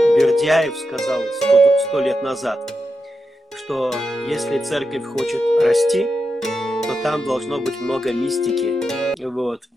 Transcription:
Already playing: G3 C#4 G4 A#4
0.20 muted twelve-string acoustic guitar stroke
0.62 D#4
0.98 C5
1.41 G#3 C#5
1.85 G#4
2.68 muted twelve-string acoustic guitar stroke
3.52 G#4
3.92 A#2 G#4
4.34 C#4
5.18 A#4, muted twelve-string acoustic guitar stroke
5.60 C#4
6.42 A2 A4
6.83 F4
7.66 F4, muted twelve-string acoustic guitar stroke
8.08 C4
8.49 C4
8.82 A#4
8.89 C#3 G#4

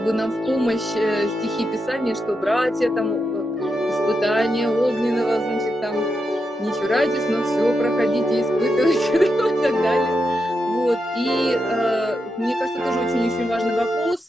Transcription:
Already playing: A1 E3 C#4 E4 A4
0.46 E3 C#4 A4
2.04 F#4
2.43 E4
2.81 C#2
3.59 D2 F#3 D4 F#4 D5
3.98 G#4
4.35 F#3 D4 A4 F#5
4.61 D5
4.87 A5
5.11 F#3 D4 F#5
5.15 B4
5.50 A4
5.88 F#3 D4 G#4 D5
6.28 F#4
6.64 D2 F#3 D4 A4 D5
7.43 D4
8.17 F#4
8.54 G#4 C#5
8.94 F#3 D4 A4 D5
9.54 D5
9.72 F2 F3 C4 A5
10.48 F4
10.87 F5
11.24 C2 F3 C4 A4 F5
11.63 G4
12.02 A4
12.39 F4 A5
12.78 F2 F3 C4 F5
13.53 A4 F5

